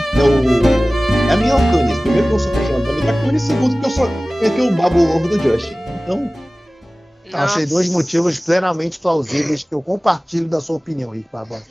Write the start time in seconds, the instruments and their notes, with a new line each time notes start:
Already playing: violin D5
0.13 upright bass A#1, steel-string acoustic guitar D3 F3 C4 D4 A4
0.45 clarinet G4, violin E5
0.61 upright bass A1, steel-string acoustic guitar D3 F3 C4 D4 A4, clarinet F4, violin C5
0.92 clarinet F4, violin D5
1.09 upright bass G1, steel-string acoustic guitar D3 F3 A#3 D4
1.13 steel-string acoustic guitar G4
1.40 clarinet A4, violin F5
1.57 upright bass D2, steel-string acoustic guitar D3 F3 A#3 D4 G4
1.88 clarinet F4, violin D5
2.05 upright bass C#2, steel-string acoustic guitar D3 F3 A#3 D4 G4, clarinet F4, violin C#5
2.33 clarinet F4
2.38 violin C#5
2.52 upright bass A#1, steel-string acoustic guitar D3 F3 A#3 D4 G4
2.83 clarinet F4, violin D5
3.00 upright bass A1, steel-string acoustic guitar E3 G3 C#4 E4 A4, clarinet E4, violin C#5
3.22 clarinet C#4, violin A4
3.32 clarinet C#4, violin A#4
3.49 steel-string acoustic guitar E3 G3 C#4 E4 A4
3.79 clarinet C#4
3.83 violin A#4
3.96 upright bass E2, steel-string acoustic guitar E3 G3 C#4 E4 A4
4.26 clarinet G4
4.30 violin E5
4.44 steel-string acoustic guitar E3 G3 C#4 E4 A4
4.73 clarinet E4
4.78 violin C5
4.91 upright bass D2, steel-string acoustic guitar D3 F3 C4 D4 A4
5.21 clarinet F4, violin D5
5.39 steel-string acoustic guitar D3 F3 C4 D4 A4
5.60 clarinet G4, violin E5
5.70 clarinet A4, violin F5
5.86 upright bass A1, steel-string acoustic guitar D3 F3 C4 D4 A4
6.34 steel-string acoustic guitar D3 F3 C4 D4 A4, clarinet F4, violin D5
6.66 clarinet E4, violin C5
6.81 upright bass A1, steel-string acoustic guitar E3 G3 C#4 E4 A4, clarinet E4, violin C#5
7.28 steel-string acoustic guitar E3 G3 C#4 E4 A4
7.76 upright bass E1, steel-string acoustic guitar E3 G3 C#4 E4 A4
8.24 steel-string acoustic guitar E3 G3 C#4 E4 A4